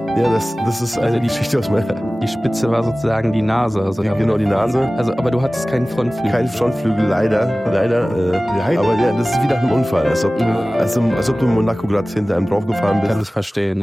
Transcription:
0.00 0.28 A2 medium
0.00 0.23 E3 soft
0.00 0.23 G3 soft
0.00 0.24 C#4 medium
0.00 0.28 E5 medium
0.08 0.25 G5 medium
0.24 0.56 E3 soft
0.24 0.57 G3 soft
0.24 0.56 C#4 soft
0.24 0.59 A5 medium
0.58 0.94 A#2 medium
0.58 0.94 G5 medium
0.93 1.27 D3 soft
0.93 1.27 A#3 soft
0.93 1.28 D4 soft
0.93 1.30 F5 medium
1.28 1.61 D3 soft
1.28 1.62 A#3 soft
1.28 1.62 D4 soft
1.28 1.64 D5 medium
1.62 2.01 G2 medium
1.62 1.99 E3 soft
1.62 1.99 A#3 soft
1.62 1.99 D4 soft
1.62 2.21 E5 medium
2.01 2.41 A2 medium
2.01 2.38 F3 soft
2.01 2.38 A3 soft
2.01 2.39 D4 soft
2.21 2.42 F5 medium
2.42 2.83 A2 soft
2.42 2.80 E3 soft
2.42 2.80 A3 soft
2.42 2.80 C#4 soft
2.42 2.81 E5 medium
2.83 3.25 D2 soft
2.83 3.26 E5 medium
3.25 3.66 F3 soft
3.25 3.66 A3 soft
3.25 3.66 D4 soft
3.25 3.89 D5 soft
3.72 4.06 F3 soft
3.72 4.06 A3 soft
3.72 4.06 D4 soft
4.09 4.46 D2 soft
4.09 4.47 D5 medium
4.46 4.80 F3 soft
4.46 4.80 A3 soft
4.46 4.81 D4 soft
4.46 4.74 F5 medium
4.75 4.83 G5 medium
4.82 5.16 F3 soft
4.82 5.16 A3 soft
4.82 5.16 D4 soft
4.82 5.19 F5 medium
5.17 5.55 E2 soft
5.17 5.46 E5 medium
5.45 5.55 D5 medium
5.54 5.89 E3 soft
5.54 5.89 A3 soft
5.54 5.89 G4 soft
5.54 6.09 C#5 medium
5.91 6.24 E3 soft
5.91 6.24 A3 soft
5.91 6.24 G4 soft
6.07 6.18 E5 medium
6.18 6.27 G5 medium
6.27 6.62 F2 soft
6.27 6.54 F5 medium
6.54 6.64 E5 medium
6.64 6.96 D3 soft
6.64 6.96 A3 soft
6.64 6.97 F4 soft
6.64 6.90 D5 medium
6.90 6.98 F5 medium
6.98 7.29 D3 soft
6.98 7.29 A3 soft
6.98 7.29 F4 medium
6.98 7.23 C5 medium
7.24 7.32 D5 medium
7.31 7.65 G2 medium
7.31 7.48 E5 medium
7.49 7.66 C5 medium
7.65 7.97 E3 soft
7.65 7.97 D4 soft
7.65 7.97 A#4 soft
7.65 7.72 D5 medium
7.72 7.79 E5 medium
7.78 7.99 D5 medium
8.01 8.29 E3 medium
8.01 8.29 D4 medium
8.01 8.30 A#4 medium
8.33 8.65 A#2 medium
8.33 8.48 F5 medium
8.48 8.83 A#5 medium
8.68 8.99 F3 soft
8.68 8.99 D4 soft
8.68 8.99 G4 soft
8.83 9.00 A5 medium
8.99 9.31 F3 medium
8.99 9.31 D4 medium
8.99 9.32 G4 medium
8.99 9.25 G5 medium
9.25 9.34 F5 medium
9.32 9.68 A#2 medium
9.32 9.51 G5 loud
9.49 9.68 F5 medium
9.68 10.02 E3 soft
9.68 10.02 C4 soft
9.68 10.02 G4 soft
9.68 9.96 E5 medium
9.96 10.06 D5 medium
10.05 10.37 E3 medium
10.05 10.37 C4 medium
10.05 10.37 G4 medium
10.05 10.39 C5 medium
10.41 10.75 A2 medium
10.41 10.72 F3 soft
10.41 10.73 C4 soft
10.41 10.73 A4 soft
10.41 10.66 F5 medium
10.65 10.75 E5 medium
10.74 11.12 A#2 medium
10.74 11.09 F3 soft
10.74 11.10 A#3 soft
10.74 11.10 A4 soft
10.74 11.00 D5 medium
11.02 11.12 D5 medium
11.10 11.50 C2 medium
11.10 11.47 E3 soft
11.10 11.47 A#3 soft
11.10 11.48 G4 soft
11.10 11.40 C5 medium
11.40 11.51 A#4 medium
11.48 11.91 F2 soft
11.48 12.55 A4 medium
11.93 12.32 F3 soft
11.93 12.32 A3 soft
11.93 12.33 F4 soft
12.37 12.71 F3 soft
12.37 12.71 A3 soft
12.37 12.71 F4 soft
12.72 13.05 F2 medium
12.72 12.88 C5 medium
12.72 12.89 F5 medium
12.88 13.21 E5 medium
12.88 13.21 G5 medium
13.08 13.21 F3 soft
13.08 13.21 A3 soft
13.08 13.21 F4 soft

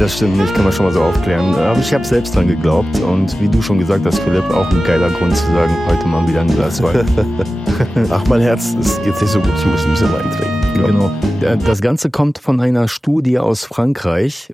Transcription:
0.00 0.53 A#1 medium
0.00 0.31 A#2 medium
0.00 0.31 F3 medium
0.34 0.54 A#2 medium
0.34 0.54 F3 medium
0.34 closed hi-hat medium
0.39 0.95 A#4 medium
0.55 1.12 D2 medium
0.55 0.90 A#2 medium
0.55 0.90 G3 medium
0.55 snare loud
0.55 closed hi-hat medium
0.93 1.14 A#2 medium
0.93 1.14 F3 medium
0.93 snare soft
0.93 closed hi-hat medium
0.98 1.20 G#4 medium
1.15 1.71 F2 medium
1.15 1.50 A#2 medium
1.15 1.51 F3 medium
1.15 1.36 F4 medium
1.15 kick medium
1.15 closed hi-hat medium
1.37 1.55 C#4 medium
1.53 1.73 A#2 medium
1.53 1.74 F3 medium
1.53 closed hi-hat medium
1.57 2.14 F4 medium
1.75 2.11 D2 medium
1.75 2.10 A#2 medium
1.75 2.10 G3 medium
1.75 snare loud
1.75 closed hi-hat medium
2.12 2.33 A#1 medium
2.12 2.32 A#2 medium
2.12 2.32 F3 medium
2.12 closed hi-hat medium
2.34 2.90 D#2 medium
2.34 2.69 D#3 medium
2.34 2.69 A#3 medium
2.34 kick loud
2.34 closed hi-hat medium
2.71 2.92 D#3 medium
2.71 2.92 A#3 medium
2.71 closed hi-hat medium
2.93 3.29 A#2 medium
2.93 3.28 D#3 medium
2.93 3.28 C4 medium
2.93 snare loud
2.93 closed hi-hat medium
3.31 3.52 C3 medium
3.31 3.51 D#3 medium
3.31 3.51 A#3 medium
3.31 closed hi-hat medium
3.53 3.87 D#3 medium
3.53 4.09 D#3 medium
3.53 3.87 A#3 medium
3.53 kick loud
3.53 closed hi-hat medium
3.90 4.10 D#3 medium
3.90 4.10 A#3 medium
3.90 closed hi-hat medium
4.11 4.68 G#1 medium
4.11 4.46 D#3 medium
4.11 4.46 C4 medium
4.11 4.54 C#5 medium
4.11 snare loud
4.11 closed hi-hat medium
4.50 4.69 D#3 medium
4.50 4.70 A#3 medium
4.50 4.72 D#5 medium
4.50 closed hi-hat medium
4.71 5.27 A#1 medium
4.71 5.06 A#2 medium
4.71 5.06 F3 medium
4.71 5.30 A#4 medium
4.71 kick loud
4.71 closed hi-hat medium
5.09 5.29 A#2 medium
5.09 5.30 F3 medium
5.09 closed hi-hat medium
5.30 5.87 D2 medium
5.30 5.65 A#2 medium
5.30 5.65 G3 medium
5.30 6.46 G#4 loud
5.30 snare medium
5.30 closed hi-hat medium
5.69 5.88 A#2 medium
5.69 5.88 F3 medium
5.69 closed hi-hat medium
5.89 6.46 F2 medium
5.89 6.24 A#2 medium
5.89 6.24 F3 medium
5.89 kick loud
5.89 closed hi-hat medium
6.27 6.47 A#2 medium
6.27 6.47 F3 medium
6.27 closed hi-hat medium
6.48 6.85 D2 medium
6.48 6.83 A#2 medium
6.48 6.83 G3 medium
6.48 snare loud
6.48 closed hi-hat medium
6.85 7.07 A#1 medium
6.85 7.05 A#2 medium
6.85 7.06 F3 medium
6.85 closed hi-hat medium
7.07 7.64 D#2 medium
7.07 7.42 A#2 medium
7.07 7.42 F3 medium
7.07 kick loud
7.07 closed hi-hat medium
7.45 7.65 A#2 medium
7.45 7.65 F3 medium
7.45 closed hi-hat medium
7.66 8.03 F2 medium
7.66 8.01 A#2 medium
7.66 8.01 G3 medium
7.66 snare loud
7.66 closed hi-hat medium
8.04 8.26 G2 medium
8.04 8.24 A#2 medium
8.04 8.24 F3 medium
8.04 snare soft
8.04 closed hi-hat medium
8.25 8.83 A#2 medium
8.25 8.60 A#2 medium
8.25 8.61 F3 medium
8.25 kick loud
8.25 closed hi-hat medium
8.63 8.83 A#2 medium
8.63 8.84 F3 medium
8.63 closed hi-hat medium
8.85 9.41 F2 medium
8.85 9.20 A#2 medium
8.85 9.20 G3 medium
8.85 9.23 C#5 medium
8.85 kick medium
8.85 snare loud
8.85 closed hi-hat medium
9.22 9.42 A#2 medium
9.22 9.43 F3 medium
9.22 9.45 C#5 medium
9.22 closed hi-hat medium
9.44 10.01 D#2 medium
9.44 9.79 D#3 medium
9.44 9.79 A#3 medium
9.44 10.07 A#4 medium
9.44 kick loud
9.44 closed hi-hat medium
9.82 10.02 D#3 medium
9.82 10.02 A#3 medium
9.82 closed hi-hat medium
10.03 10.61 G2 medium
10.03 10.38 D#3 medium
10.03 10.38 C4 medium
10.03 11.20 D#5 loud
10.03 snare loud
10.03 closed hi-hat medium
10.41 10.61 D#3 medium
10.41 10.61 A#3 medium
10.41 closed hi-hat medium
10.62 11.19 A#2 medium
10.62 10.97 D#3 medium
10.62 10.97 A#3 medium
10.62 kick loud
10.62 closed hi-hat medium
11.00 11.20 D#3 medium
11.00 11.20 A#3 medium
11.00 closed hi-hat medium
11.22 11.58 G2 medium
11.22 11.56 D#3 medium
11.22 11.56 C4 medium
11.22 snare loud
11.22 closed hi-hat medium
11.59 11.73 D#2 medium
11.59 11.73 D#3 medium
11.59 11.73 A#3 medium
11.59 closed hi-hat medium
11.64 11.73 A#4 medium

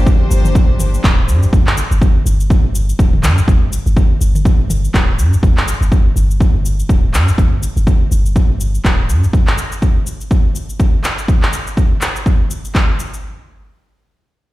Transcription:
0.00 0.25 G1 medium
0.00 1.49 F3 medium
0.00 1.49 A#3 medium
0.00 1.49 D4 medium
0.00 1.49 G4 medium
0.00 1.51 C5 medium
0.06 kick loud
0.06 cabasa soft
0.31 0.61 G1 medium
0.31 cabasa medium
0.45 mid tom medium
0.45 cabasa medium
0.55 kick loud
0.55 cabasa soft
0.70 0.98 G1 medium
0.79 mid tom medium
0.79 cabasa medium
0.94 cabasa medium
1.04 1.30 D1 medium
1.04 kick loud
1.04 clap loud
1.04 cabasa soft
1.28 1.45 G2 loud
1.28 cabasa medium
1.43 cabasa medium
1.53 1.83 G1 loud
1.53 kick loud
1.53 cabasa soft
1.67 clap medium
1.77 cabasa medium
1.91 2.20 G1 medium
1.91 cabasa medium
2.02 kick loud
2.02 cabasa soft
2.26 2.56 G1 medium
2.26 cabasa loud
2.40 cabasa medium
2.50 kick loud
2.50 cabasa soft
2.64 2.93 G1 medium
2.75 cabasa medium
2.89 cabasa medium
2.99 3.25 D1 medium
2.99 kick loud
2.99 cabasa soft
3.13 mid tom medium
3.23 3.40 G2 loud
3.23 clap medium
3.23 mid tom medium
3.23 cabasa medium
3.38 cabasa medium
3.48 3.78 G1 loud
3.48 kick loud
3.48 cabasa soft
3.73 cabasa medium
3.86 4.15 G1 medium
3.86 cabasa medium
3.97 kick loud
3.97 cabasa soft
4.21 4.51 G1 medium
4.21 cabasa medium
4.35 mid tom medium
4.35 cabasa medium
4.45 kick loud
4.45 cabasa soft
4.59 4.88 G1 medium
4.70 mid tom medium
4.70 cabasa medium
4.85 cabasa medium
4.94 5.20 D1 medium
4.94 kick loud
4.94 clap medium
4.94 cabasa soft
5.19 5.35 G2 loud
5.19 cabasa medium
5.33 cabasa medium
5.43 5.73 G1 loud
5.43 kick loud
5.43 cabasa soft
5.57 clap medium
5.68 cabasa medium
5.81 6.10 G1 medium
5.81 cabasa soft
5.92 kick loud
5.92 cabasa soft
6.16 6.46 G1 medium
6.16 cabasa medium
6.31 cabasa soft
6.40 kick loud
6.40 cabasa soft
6.54 6.83 G1 medium
6.65 cabasa medium
6.80 cabasa soft
6.89 7.15 D1 medium
6.89 kick loud
6.89 cabasa soft
7.14 7.30 G2 loud
7.14 clap medium
7.14 cabasa medium
7.28 cabasa medium
7.38 7.68 G1 loud
7.38 kick loud
7.38 cabasa soft
7.63 cabasa medium
7.76 8.05 G1 medium
7.76 cabasa soft
7.87 kick loud
7.87 cabasa soft
8.11 8.41 G1 medium
8.11 cabasa medium
8.26 cabasa soft
8.36 kick loud
8.36 cabasa soft
8.50 8.78 G1 medium
8.61 cabasa medium
8.75 cabasa soft
8.85 9.11 D1 medium
8.85 kick loud
8.85 clap medium
8.85 cabasa soft
9.09 9.26 G2 loud
9.09 cabasa medium
9.24 cabasa soft
9.33 kick loud
9.33 cabasa soft
9.47 clap medium
9.58 cabasa medium
9.72 cabasa soft
9.82 kick loud
9.82 cabasa soft
10.07 cabasa medium
10.21 cabasa soft
10.31 kick loud
10.31 cabasa soft
10.55 cabasa medium
10.69 cabasa soft
10.80 kick loud
10.80 cabasa soft
11.04 clap medium
11.04 cabasa medium
11.18 cabasa soft
11.28 kick loud
11.28 cabasa soft
11.43 clap medium
11.53 cabasa medium
11.67 cabasa soft
11.77 kick loud
11.77 cabasa soft
12.01 clap medium
12.01 cabasa medium
12.16 cabasa soft
12.26 kick loud
12.26 cabasa soft
12.51 cabasa medium
12.65 cabasa soft
12.75 kick loud
12.75 clap medium
12.75 cabasa soft
13.00 cabasa medium
13.14 cabasa soft

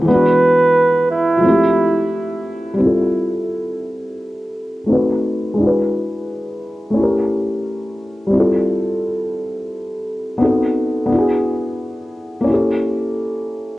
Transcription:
0.01 1.39 E3 medium
0.01 1.39 G#3 medium
0.08 1.42 B3 medium
0.08 1.43 D4 medium
0.08 1.06 B4 loud
0.14 1.45 F#4 medium
1.11 2.10 E4 medium
1.37 2.75 F3 medium
1.37 1.50 G#3 soft
1.43 2.80 A3 medium
1.43 2.76 C4 medium
1.43 2.79 E4 medium
1.50 2.82 G4 medium
2.74 4.81 G3 medium
2.78 4.83 C4 medium
2.78 4.84 E4 medium
2.84 4.86 F4 medium
2.84 4.87 A4 medium
4.86 5.56 A3 medium
4.86 5.57 C4 medium
4.86 5.58 D#4 medium
4.91 5.59 F#4 medium
4.91 5.60 B4 medium
5.54 6.91 G#3 medium
5.54 6.92 D4 medium
5.61 6.94 E4 medium
5.61 6.96 F#4 medium
5.67 6.98 B4 medium
6.90 8.28 A3 medium
6.90 8.30 C#4 medium
6.96 8.31 E4 medium
6.96 8.33 G4 medium
7.03 8.34 A#4 medium
8.27 10.33 G3 medium
8.27 10.35 C4 medium
8.34 10.36 E4 medium
8.34 10.38 F4 medium
8.40 10.40 A4 medium
10.38 11.04 B3 medium
10.38 11.09 C4 medium
10.38 11.10 D#4 medium
10.42 11.10 F#4 medium
10.42 11.11 A4 medium
11.06 12.43 B3 medium
11.06 12.44 D4 medium
11.12 12.46 E4 medium
11.12 12.48 F#4 medium
11.18 12.49 G#4 medium
12.41 13.78 A#3 medium
12.41 13.78 C#4 medium
12.47 13.78 E4 medium
12.47 13.78 G4 medium
12.54 13.78 A4 medium

